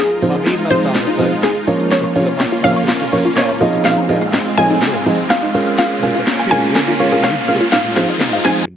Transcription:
Already playing: F1, riser
0.00 G#3 D#4 F4 G#4
0.10 closed hi-hat
0.22 F3 C4 D#4 G#4 C5 F5, open hi-hat
0.35 D#1 D#4, closed hi-hat
0.46 snare, closed hi-hat
0.59 F5
0.71 F1 F3 C4 D#4 G#4 C5, open hi-hat
0.83 closed hi-hat
0.95 F5, snare, closed hi-hat
1.07 G1 D#4
1.19 F3 C4 D#4 G#4 C5, open hi-hat
1.31 F5, closed hi-hat
1.43 F1 D#4 G#4, snare, closed hi-hat
1.67 F1 F3 A#3 C#4 A#4 C#5 F5, open hi-hat
1.80 D#4, closed hi-hat
1.91 F1 A#3 C#4 F4 C#5, snare, closed hi-hat
2.04 C#6, closed hi-hat
2.16 F3 A#3 C#4 F4 A#4 C#5, open hi-hat
2.28 F1, closed hi-hat
2.40 C#6, snare, closed hi-hat
2.52 F4
2.64 C2 F3 A#3 C#4 A#4 C#5 F5, open hi-hat
2.76 C#6, closed hi-hat
2.88 F4, snare, closed hi-hat
3.01 F1
3.12 F3 A#3 C#4 A#4 C#5 C#6, open hi-hat
3.25 F4, closed hi-hat
3.36 G1 C#5, snare, closed hi-hat
3.49 C#6
3.61 G1 F3 C4 D#4 F4 G#4 D#5, open hi-hat
3.73 closed hi-hat
3.85 F1 G#3 C4 F4 F5, snare, closed hi-hat
3.97 D#4, closed hi-hat
4.09 F3 C4 D#4 G#4 D#5, open hi-hat
4.22 D#1 F5, closed hi-hat
4.33 D#4, snare, closed hi-hat
4.57 F1 F3 C4 D#4 G#4 D#5 F5 G#5, open hi-hat
4.70 D#4, closed hi-hat
4.82 snare, closed hi-hat
4.94 G1 F5
5.06 F3 C4 D#4 G#4 D#5, open hi-hat
5.18 closed hi-hat
5.30 F1 F5, snare, closed hi-hat
5.43 D#4
5.54 F1 G#3 C#4 F4 A#4 F5, open hi-hat
5.67 F5, closed hi-hat
5.78 F1 A#3 C#4 F4 F5, snare, closed hi-hat
5.91 closed hi-hat
6.03 G#3 C#4 F4 A#4 F5 G#5, open hi-hat
6.15 F1 F4, closed hi-hat
6.27 snare, closed hi-hat
6.39 G#5
6.51 C2 G#3 C#4 F4 A#4 F5 G#5, open hi-hat
6.64 closed hi-hat
6.75 G#5, snare, closed hi-hat
6.88 F1 F4
6.99 G#3 C#4 F4 A#4 C#5 F5, open hi-hat
7.12 G#3 C#4 F4 G#4 A#4 F5, closed hi-hat
7.24 C2 C#5 F5, snare, closed hi-hat
7.48 F1 G#3 C#4 F4 A#4 F5, open hi-hat
7.60 F4, closed hi-hat
7.72 F1 G#3 D#4 F5, snare, closed hi-hat, cabasa
7.85 closed hi-hat
7.96 F3 C4 D#4 G#4 C5 F5, snare, open hi-hat, cabasa
8.09 D#1 D#4, closed hi-hat, cabasa
8.20 snare, closed hi-hat, cabasa
8.33 F5
8.45 F3 C4 D#4 G#4 C5 G#5, snare, open hi-hat, cabasa
8.57 closed hi-hat, cabasa

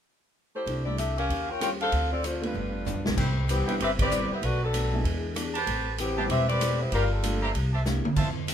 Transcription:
0.55 A3 E4 G4 C5
0.66 C2 C3 A3 D4 E4, ride
0.85 G3 A3 D4 E4 G4 D5
0.97 C3 A3 D4 E4 G4 A4 E5, hi-hat pedal, ride
1.18 C#4 G4 A#4 F5, ride
1.29 D#2 D#3 C#4 G4 C5, ride
1.50 F4 A#4 C#5 G5
1.60 D#3 G3 C4 C#4 F4 G4 A#4 C5 C#5 G5, cross-stick, hi-hat pedal, ride
1.81 D4 A4 C5 F5, ride
1.92 D2 D3 A3 C4 F4, ride
2.13 C4 F4 A4 D5
2.23 D3 A3 C4 D4 F4 C5, hi-hat pedal, ride
2.42 G3 A3 B3 D4 F4 B4, ride
2.53 G1 G2 F3 B3 D4, floor tom
2.85 G2 F3 B3 D4, floor tom, hi-hat pedal
2.97 D2
3.04 B1 C3 G3 B3 D4 E4, snare
3.16 C2 C3 G3 B3 E4 B4 C5 G5, kick, crash
3.48 C3 E3 G3 B3 C4 E4 G4, hi-hat pedal, ride
3.67 G3 B3 D4 E4 B4 C5 G5, muted upright bass stroke, ride
3.79 G1 C3 G3 B3 C4 E4 G4 B4, ride
3.83 E5
3.99 C4 G4 B4 D5, kick, ride
4.10 C3 G3 B3 E4, hi-hat pedal
4.30 G3 B3 E4 C5, muted upright bass stroke
4.42 B1 B2 F#3 A3 D4 F#4 B4, ride
4.63 F#3 B3 D4 A4
4.73 B2 F#3 A3 D4, hi-hat pedal, ride
4.93 G#3 B3 D4 E4
5.04 E2 E3 B3 D4 G#4, ride
5.35 E3 B3 D4 G#4, cross-stick, hi-hat pedal, ride
5.54 G4 B4 C5 A5, ride
5.67 A1 A3 C4 G4 B4, ride
5.98 E3 A3 B3 C4 G4 B4, hi-hat pedal, ride
6.17 G3 B3 C4 E4 G4 B4 C5 A5
6.29 E1 A3 C4 G4 B4 E5, ride
6.49 C4 G4 B4 D5, ride
6.60 A3 C4 G4 B4, cross-stick, hi-hat pedal, ride
6.81 G3 B3 E4 C5
6.92 G1 G2 F3 G3 A#3 D4 F4 G4 A#4 D5 F5 A#5, ride
7.12 G3 D4 F4 A4
7.22 G2 F3 A3 A#3 D4 F4, hi-hat pedal, ride
7.42 G4 C5 E5 A#5
7.55 C2 C3 G3 A#3 E4, ride
7.73 G4 C5 E5 A5
7.85 C3 G3 A#3 D4 E4, snare, hi-hat pedal
8.05 muted upright bass stroke, high tom
8.16 F2 F3 A3 C4 E4 F4 C5 E5 A5, kick, crash
8.47 F3 A3 C4 E4, hi-hat pedal, ride

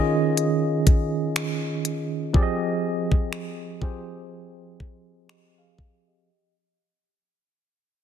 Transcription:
Already playing: D#3 C#4 F4 G#4 D#5
0.37 closed hi-hat
0.87 kick, closed hi-hat
1.36 finger snap, closed hi-hat
1.85 closed hi-hat
2.33 F3 C4 G4 G#4 D5, kick
2.43 D#5
3.12 kick
3.33 finger snap
3.81 F3 C4 G4 G#4 C5, kick
4.80 kick
5.29 G4 D#5, finger snap
5.58 G#4 F5
5.78 kick
6.08 G4 D#5

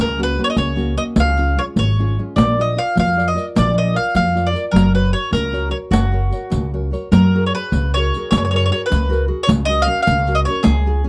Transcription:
Already playing: C#2
0.00 C#3 A#4
0.18 A#3 C#4 F#4
0.23 B4
0.39 A#3 C#4 F#4
0.44 C#5
0.50 D#5
0.56 C#2 C#3 C#5, riq
0.76 A#3 C#4 F#4, riq
0.97 A#3 C#4 F#4 D#5, riq
1.16 C#2 C#3, riq
1.20 F5
1.37 G#3 C#4 F4, riq
1.57 G#3 C#4 F4 C#5
1.76 G#1 G#3 C#5, riq
1.99 G#3 C#4 F4
2.19 G#3 C#4 F4
2.36 A#1 A#3 D5, riq
2.59 F4 A#4 D5 D#5
2.76 F4 A#4 D5 F5
2.95 F2 F3, riq
3.00 F5
3.16 F4 A#4 D5, riq
3.28 D#5
3.35 F4 A#4 D5, riq
3.55 A#1 F3 D5, riq
3.73 F4 A#4 D5
3.78 D#5
3.93 F4 A#4 D5 F5
4.15 F2 F3 F5, riq
4.35 F4 A#4 D5, riq
4.46 D5
4.53 F4 A#4 D5, riq
4.71 F#1 F#3 A#4
4.76 riq
4.94 F#4 A#4 B4 C#5
5.13 F#4 A#4 C#5
5.31 C#2 C#3 A#4, riq
5.53 F#4 A#4 C#5, riq
5.69 F#4 A#4 C#5
5.91 F#1 C#3 F#4, riq
6.12 F#4 A#4 C#5
6.31 F#4 A#4 C#5, riq
6.50 C#2 C#3, riq
6.74 F#4 A#4 C#5
6.91 F#4 A#4 C#5, riq
7.12 F#2 F#3 A#4, riq
7.35 F#4 G#4 A#4
7.46 C#5
7.54 F#4 G#4 B4 C#5
7.72 C#2 C#3, riq
7.94 F#4 G#4 A#4 C#5, riq
8.14 F#4 G#4 A#4, riq
8.31 F#2 C#3 C#5, riq
8.38 C#5
8.45 C#5
8.51 F#4 G#4 A#4 C#5
8.56 C#5
8.66 C#5
8.71 F#4 G#4 A#4 C#5
8.86 B4
8.90 C#2 C#3, riq
9.09 F#4 G#4 A#4, riq
9.28 F#4 G#4 A#4
9.43 C#5
9.47 C#2 C#3, riq
9.65 C#4 F#4 A#4 D#5
9.82 F5
9.87 C#4 F#4 A#4
10.02 F5
10.07 C#2 C#3, riq
10.27 C#4 F#4 A#4, riq
10.35 D#5
10.45 C#4 F#4 A#4 C#5, riq
10.63 C#2 C#3 G#4, riq
10.86 C#4 F4 G#4
11.04 C#4 F4

